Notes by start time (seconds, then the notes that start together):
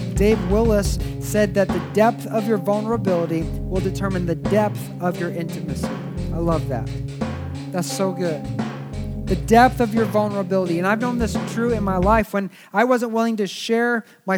Already playing: A#2 C#3 F3 G3 C4
0.16 kick, closed hi-hat
0.30 A#1 C#3, snare, closed hi-hat
0.50 kick, closed hi-hat
0.64 G1 F3, kick, closed hi-hat
0.85 F1, kick
0.99 A#1 C#3, closed hi-hat
1.34 closed hi-hat
1.56 closed hi-hat
1.69 F2 C4, snare, closed hi-hat
2.02 C#4, closed hi-hat
2.38 C4, closed hi-hat
2.71 G#3, closed hi-hat
2.92 A#1
3.07 C#3, snare, closed hi-hat
3.41 F1 G#3, closed hi-hat
3.75 A#1 C#3, closed hi-hat
4.10 closed hi-hat
4.43 A#2 G3, snare, closed hi-hat
4.78 C4, closed hi-hat
5.11 G3, closed hi-hat
5.48 F3, closed hi-hat
5.68 D#2, closed hi-hat
5.82 C#3, snare, closed hi-hat
6.16 F1 F3, closed hi-hat
6.50 A#1 C#3, closed hi-hat
6.86 closed hi-hat
7.08 closed hi-hat
7.20 F2 C4, snare, closed hi-hat
7.54 C#4, closed hi-hat
7.89 C4, closed hi-hat
8.23 G#3, closed hi-hat
8.44 A#1, closed hi-hat
8.59 C#3, snare, closed hi-hat
8.93 F1 G#3, closed hi-hat
9.27 A#1 C#3, closed hi-hat
9.62 closed hi-hat
9.84 closed hi-hat
9.95 A#2 G3, snare, closed hi-hat
10.30 C4, closed hi-hat
10.63 G3, closed hi-hat
10.99 F3, closed hi-hat
11.20 D#2, closed hi-hat
11.34 C#3, snare, closed hi-hat
11.68 F1 F3, closed hi-hat
12.02 A#1 C#3, kick, closed hi-hat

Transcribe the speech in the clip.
Dave Willis said that the depth of your vulnerability will determine the depth of your intimacy. I love that. That's so good the depth of your vulnerability. And I've known this true in my life when I wasn't willing to share my